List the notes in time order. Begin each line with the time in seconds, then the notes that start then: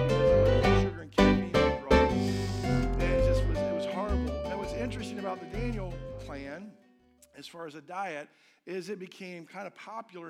Already playing: F1
0.08 D#3 A3 C4 F4 A4 C5
0.27 G1 D#3 A3 C4 F4
0.45 F#4 G4 B4
0.63 G1 G3 B3 D4 F#4 G4 B4 D5
1.18 G1 G3 B3 D4 F#4 G4 B4 D5
1.54 D2 A3 C4 D4 F#4 A4 C5 D5
1.91 D2 A3 C4 D4 F#4 A4 C5 D5
2.09 G1 G3 B3 F#4
2.28 F#4
2.45 G3 B3 F#4
2.63 F1 B3 F#4 F5
2.82 muted steel-string acoustic guitar stroke
2.99 D#3 A3 C4 F4 C5
3.18 G1 D#3 A3 C4 F4
3.37 F#4
3.55 G3 B3 D4 F#4
3.91 G3 B3 F#4
4.09 D2 B3 F#4
4.26 D5, muted steel-string acoustic guitar stroke
4.44 A3 C4 F#4 A4
4.62 G1 D3 A3 C4 F#4 D5
4.99 G3 B3 F#4
5.18 F#4
5.36 G3 B3 F#4
5.54 F1 B3 F#4 F5
5.72 muted steel-string acoustic guitar stroke
5.90 D#3 A3 C4 F4 C5
6.08 G1 D#3 A3 C4 F4
6.27 F#4
6.44 G3 B3 D4 F#4
6.81 G3 B3 F#4
6.99 D2 B3 F#4
7.17 D5, muted steel-string acoustic guitar stroke
7.35 A3 C4 F#4 A4
7.53 D2 D3 A3 C4 F#4 D5
7.73 A4